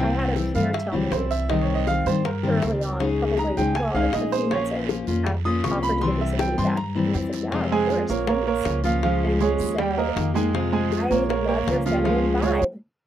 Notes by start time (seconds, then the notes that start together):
Already playing: C2 C3
0.00 E3 G3 C4 E4 G5
0.35 E3 G3 C4 E4, high bongo, short guiro
0.54 G2 E3 G3 C4 E4 F5, high bongo, short guiro
0.73 E5, muted steel-string acoustic guitar stroke, high bongo, long guiro
0.92 C#2 E3 G3 C4 E4 G4, high bongo
1.11 C2 E3 G3 C4 E4 C5, high bongo, low bongo, short guiro
1.31 E5, short guiro
1.49 C3 D#3 G3 C4 G4 D#5, high bongo, long guiro
1.62 C#5
1.75 D#5
1.87 D#3 G3 C4 G4 F5, high bongo, short guiro
2.06 G2 D#3 G3 C4 G4 C5, high bongo, short guiro
2.25 A#4, muted steel-string acoustic guitar stroke, high bongo, long guiro
2.43 D#3 G3 C4 G4, high bongo
2.62 C#2 D#3 G3 C4 G4, high bongo, low bongo, short guiro
2.81 high bongo, short guiro
2.99 C#3 G#3 C#4 D#4 G#4, high bongo, long guiro
3.38 G#3 C#4 D#4 G#4 A#5, high bongo, short guiro
3.57 C#2 G#3 C#4 D#4 G#4 G5, high bongo, short guiro
3.75 G#5, muted steel-string acoustic guitar stroke, high bongo, long guiro
3.94 C2 G#3 C#4 D#4 G#4 F5, high bongo
4.13 A#1 G#3 C#4 D#4 G#4 D#5, high bongo, low bongo, short guiro
4.32 C5, short guiro
4.51 F3 A#3 C#4 F4 C#5, high bongo, long guiro
4.89 F3 A#3 C#4 F4, high bongo, short guiro
5.07 F2 A#3 C#4 F4, high bongo, short guiro
5.27 muted steel-string acoustic guitar stroke, high bongo, long guiro
5.45 A#3 C#4 F4 D#6, high bongo
5.64 C2 F3 A#3 C#4 F4 C#6, high bongo, low bongo, short guiro
5.83 B5, high bongo, short guiro
6.01 C3 E3 G3 C4 E4 C6, high bongo, long guiro
6.21 E5
6.39 E3 G3 C4 E4 G5, high bongo, short guiro
6.58 G2 E3 G3 C4 E4 C6, low bongo, short guiro
6.77 A#5, muted steel-string acoustic guitar stroke, low bongo, long guiro
6.95 E3 G3 C4 E4
7.14 F2 E3 G3 C4 E4, low bongo, short guiro
7.33 low bongo, short guiro
7.52 C3 F3 G#3 C4 F4, high bongo, long guiro
7.72 G#3 G#4 G#5
7.90 F3 G#3 C4 F4, high bongo, short guiro
8.09 A#1 A#3 A#4 C#5, high bongo, short guiro
8.27 A#3 A#4 C#5, muted steel-string acoustic guitar stroke, high bongo, long guiro
8.47 A#3 A#4 C#5, high bongo
8.65 C#2 F3 A#3 C#4 F4, high bongo, low bongo, short guiro
8.84 F3 A#3 C#4 F4 F5, high bongo, short guiro
9.03 C#3 F3 G#3 C#4 F4 F5, high bongo, long guiro
9.41 F3 G#3 C#4 F4 G#4 C#5, high bongo, short guiro
9.60 D#2, high bongo, short guiro
9.78 G3 G4 G5, muted steel-string acoustic guitar stroke, high bongo, long guiro
9.98 A#3 A#4 D#5, high bongo
10.16 F2 D#3 A#3 D#4 G4, high bongo, low bongo, short guiro
10.34 G#3 A#3 D#4 G4 G#4 G#5, short guiro
10.53 C3 F3 G#3 C4 F4, high bongo, long guiro
10.73 G#3 G#4 G#5
10.91 F3 G#3 C4 F4, high bongo, short guiro
11.10 A#1 A#3 A#4 C#5, high bongo, short guiro
11.29 A#3 A#4 C#5, muted steel-string acoustic guitar stroke, high bongo, long guiro
11.48 A#3 A#4 C#5, high bongo
11.67 C#2 F3 A#3 C#4 F4, high bongo, low bongo, short guiro
11.85 F3 A#3 C#4 F4 F5, high bongo, short guiro
12.04 C#3 F3 G#3 C#4 F4 F5, high bongo, long guiro
12.42 F3 G#3 C#4 F4 G#4 C#5, high bongo, short guiro
12.61 D#2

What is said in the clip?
I had a peer tell me early on, probably well, a few months in, offered to give me some feedback, and I said, "Yeah, of course, please." And he said, "I love your feminine vibe."